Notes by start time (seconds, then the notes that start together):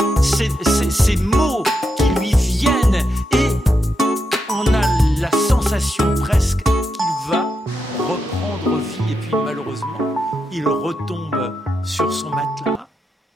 0.00 G#3 C#4 E4 G#4 C#6, cross-stick, closed hi-hat, shaker
0.16 C#2, kick, shaker
0.33 cross-stick, shaker
0.49 shaker
0.66 C#2 G#3 C#4 E4 G#4 E6, closed hi-hat, shaker
0.82 muted steel-string acoustic guitar stroke, shaker
0.99 F#1, kick, shaker
1.16 shaker
1.32 A3 C#4 F#4 A4 C#6, kick, closed hi-hat, shaker
1.49 shaker
1.66 A5, cross-stick, clap, shaker
1.83 high timbale, shaker
1.99 G#1 A3 C#4 F#4 A4, kick, closed hi-hat, shaker
2.16 cross-stick, high timbale, shaker
2.33 B1, kick, shaker
2.50 shaker
2.66 B3 D#4 F#4 G#4 C#6, closed hi-hat, shaker
2.83 B1, kick, shaker
3.00 shaker
3.16 shaker
3.32 B1 B3 D#4 F#4 G#4 D#6, cross-stick, closed hi-hat, shaker
3.49 shaker
3.66 A1, kick, shaker
3.83 shaker
3.99 A3 C#4 F#4 A4 C#6, closed hi-hat, shaker
4.16 shaker
4.33 cross-stick, clap, shaker
4.49 B5, shaker
4.66 B1 A3 C#4 F#4 A4, kick, closed hi-hat, shaker
4.83 A5, muted steel-string acoustic guitar stroke, shaker
4.99 C#2, kick, shaker
5.16 shaker
5.32 G#3 C#4 E4 G#4 C#6, cross-stick, closed hi-hat, shaker
5.49 C#2, kick, shaker
5.66 cross-stick, shaker
5.83 shaker
5.99 C#2 G#3 C#4 E4 G#4 E6, closed hi-hat, shaker
6.16 muted steel-string acoustic guitar stroke, shaker
6.33 F#1, kick, shaker
6.49 shaker
6.66 A3 C#4 F#4 A4 C#6, kick, closed hi-hat, shaker
6.83 shaker
6.99 A5
7.32 A3 C#4 F#4 A4
7.66 B2, downlifter
7.99 B3 D#4 F#4 G#4 C#6
8.32 F#2
8.66 B3 D#4 F#4 G#4 D#6
8.99 A2
9.32 A3 C#4 F#4 A4 C#6
9.66 A2
9.82 B5
9.99 A3 C#4 F#4 A4
10.16 A5
10.33 C#3
10.66 G#3 C#4 E4 G#4 C#6
10.99 G#2
11.32 G#3 C#4 E4 G#4 E6
11.66 F#2
11.99 A3 C#4 F#4 A4 C#6
12.32 C#3 A5
12.66 A3 C#4 F#4 A4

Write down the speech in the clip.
ces, mots qui lui viennent et on a la sensation presque qu'il va reprendre vie. Et puis malheureusement, il retombe sur son matelas